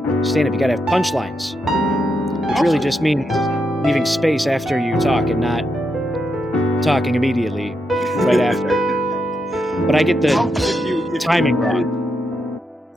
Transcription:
0.04 G2 D3 B3
0.10 F#4
0.87 A5
1.64 E2 D3 A#5
1.69 G#3 C4
1.74 G3
2.43 G5
2.49 G#5
3.30 A2 E3 C4 G5
3.35 G4
3.84 E5
4.66 F#5
4.92 D2 A2 E3 A3 C4 F#4
5.74 D5
5.94 C5
6.13 B4
6.33 A4
6.53 G2 D3 B3 F#4
7.90 B4
8.15 D3 G3 E4 A4
8.70 B4
9.53 A4
9.72 F#2
9.77 E3 A3
9.84 C4
10.61 B4
11.37 B2 A3 C4
11.41 D#4

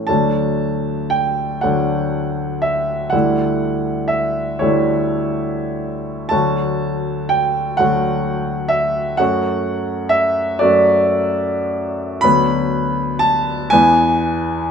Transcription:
Already playing: A3
0.07 D2 F#3 A3 D4 A5
1.10 G5
1.61 D2 F#3 A3 D4 F#5
2.62 E5
3.10 D2 G3 A3 E4 F#5
4.08 E5
4.59 D2 G3 A3 E4 C#5
6.29 D2 F#3 A3 F#4 A5
7.29 G5
7.77 D2 F#3 A3 F#4 F#5
8.69 E5
9.17 F#2 F#3 A3 F#4 F#5
10.09 E5
10.59 F#2 F#3 A3 F#4 D5
12.21 D2 F#3 B3 B4 B5
13.19 A5
13.70 E2 E3 B3 B4 G#5

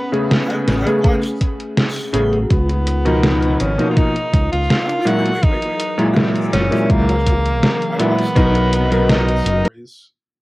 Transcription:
Already playing: A3 B3 C#4 G#4
0.12 C#3 A3 B3 G#4, closed hi-hat
0.31 snare, closed hi-hat
0.50 closed hi-hat
0.67 A1, snare, closed hi-hat
0.86 C#3 A3 B3 G#4, closed hi-hat
1.04 kick, closed hi-hat
1.23 closed hi-hat
1.41 kick, closed hi-hat
1.60 closed hi-hat
1.77 snare, closed hi-hat
1.96 closed hi-hat
2.13 A1 C#3 A3 B3 G#4, closed hi-hat
2.33 closed hi-hat
2.50 C#2 C#3 B3 D#4 F4 A#4, kick, closed hi-hat
2.69 closed hi-hat
2.87 closed hi-hat
3.05 B2 F3 D#4 A#4, closed hi-hat
3.23 snare, closed hi-hat
3.42 closed hi-hat
3.60 G#1 C#4, closed hi-hat
3.78 B2 F3 A#3 D#4, closed hi-hat
3.91 F4
3.97 D#4, kick, closed hi-hat
4.16 closed hi-hat
4.33 C#2, kick, closed hi-hat
4.52 C#2 F4, closed hi-hat
4.70 snare, closed hi-hat
4.89 closed hi-hat
5.05 A#2 E3 F#3 G#3 E4 F#4 G#4, closed hi-hat
5.26 closed hi-hat
5.43 D#4, kick, closed hi-hat
5.62 closed hi-hat
5.80 closed hi-hat
5.98 A#2 F#3 G#3 E4, closed hi-hat
6.17 snare, closed hi-hat
6.36 closed hi-hat
6.53 F#1 C#4, snare, closed hi-hat
6.71 A#2 F#3 G#3 E4, closed hi-hat
6.90 C#2 A#3, kick, closed hi-hat
7.09 closed hi-hat
7.26 kick, closed hi-hat
7.46 closed hi-hat
7.63 snare, closed hi-hat
7.82 closed hi-hat
7.98 A#2 F#3 G#3 B3 E4, closed hi-hat
8.18 closed hi-hat
8.35 B1 F#3 B3 D#4 F#4 A#4 D#5, kick, closed hi-hat
8.55 closed hi-hat
8.73 closed hi-hat
8.91 F#3 B3 D#4 A#4, closed hi-hat
9.09 D#4, snare, closed hi-hat
9.29 closed hi-hat
9.46 F#1, closed hi-hat
9.64 F#3 B3 D#4

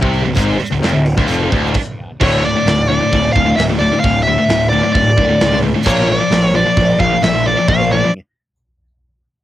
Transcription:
0.01 C2 C3, kick
0.14 open hi-hat
0.25 D1 D2
0.36 G#1 G#2, kick, open hi-hat
0.59 muted distorted electric guitar stroke, muted picked electric bass stroke, open hi-hat
0.71 D1 D2
0.82 F1 F2, snare, open hi-hat
0.92 D1 D2
1.06 open hi-hat
1.17 D1 D2, kick, snare
1.28 F1 F2, open hi-hat
1.52 D1 D2, kick, open hi-hat
1.74 kick, crash
2.21 D1 D2 A2 D3 C#5, kick, crash
2.44 D2 A2 D5
2.55 D2 A2
2.66 D1 D2 A2, snare, open hi-hat
2.89 D2 A2 D5
3.01 D2 A2
3.13 D1 D2 A2, kick, open hi-hat
3.33 D1 D2 A2 F5, kick
3.45 D2 A2
3.56 D1 D2 A2 E5, snare, open hi-hat
3.70 D2 A2
3.79 D2 A2 D5
3.93 D2 A2
4.00 F5, open hi-hat
4.04 D1 D2 A2, kick
4.23 E5
4.27 D2 A2
4.38 D2 A2
4.49 D1 D2 A2, snare, open hi-hat
4.69 D2 A2 D5
4.83 D2 A2
4.93 D1 D2 A2 D5, kick, open hi-hat
5.17 D1 D2 A2, kick
5.30 D2 A2
5.40 C#2 D2 A2, snare, open hi-hat
5.53 D2 A2
5.64 D2 A2
5.75 D2 A2
5.85 A#1 A#2 F3 A#3 C#5, kick, crash
6.09 A#2 F3 D5
6.20 A#2 F3
6.31 A#1 A#2 F3, snare, open hi-hat
6.54 A#2 F3 D5
6.66 A#2 F3
6.77 A#1 A#2 F3, kick, open hi-hat
6.99 A#1 A#2 F3 F5, kick
7.12 A#2 F3
7.22 A#1 A#2 F3 E5, snare, open hi-hat
7.35 A#2 F3
7.47 A#2 F3 D5
7.58 A#2 F3
7.68 A#1 A#2 F3 F5, kick, open hi-hat
7.92 A#2 F3 D5
8.04 A#2 F3

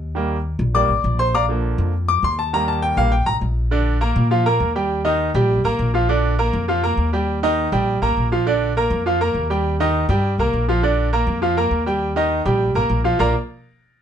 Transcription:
Already playing: D#2
0.15 D#3 G3 A#3
0.59 A#1
0.74 D#3 G3 A#3 D5 D6
0.89 A1
1.04 A#1
1.19 C5 C6
1.35 D5 F5 A#5 D6
1.49 D3 F3 A#3
1.78 F2
2.08 D6
2.23 D#2 C6
2.39 A5
2.53 D#3 G3 A#3 A#5
2.68 A5
2.82 G5
2.97 A#1 D#3 G3 A#3 F5
3.12 G5
3.26 A1 A#5
3.41 A#1
3.71 D3 D4 D5
4.01 A#3 A#4 A#5
4.16 A#2
4.31 F3 F4 F5
4.46 A#3 A#4 A#5
4.60 D#2
4.75 G3 G4 G5
5.05 D#3 D#4 D#5
5.34 A#1 G3 G4 G5
5.64 A1 A#3 A#4 A#5
5.79 A#1
5.94 F3 F4 F5
6.09 D3 D4 D5
6.39 A#3 A#4 A#5
6.53 F2
6.68 F3 F4 F5
6.83 A#3 A#4 A#5
6.97 D#2
7.13 G3 G4 G5
7.43 D#3 D#4 D#5
7.72 A#1 G3 G4 G5
8.02 A1 A#3 A#4 A#5
8.17 A#1
8.32 F3 F4 F5
8.46 D3 D4 D5
8.77 A#3 A#4 A#5
8.90 F2
9.06 F3 F4 F5
9.21 A#3 A#4 A#5
9.35 D#2
9.50 G3 G4 G5
9.80 D#3 D#4 D#5
10.09 G2 G3 G4 G5
10.38 C2 A#3 A#4 A#5
10.53 A#1
10.69 F3 F4 F5
10.83 D3 D4 D5
11.13 A#3 A#4 A#5
11.27 F2
11.42 F3 F4 F5
11.57 A#3 A#4 A#5
11.71 D#2
11.86 G3 G4 G5
12.16 D#3 D#4 D#5
12.45 A#1 G3 G4 G5
12.75 A1 A#3 A#4 A#5
12.89 A#1
13.04 F3 F4 F5
13.19 A#1 A#3 F4 A#4 D5 F5 A#5

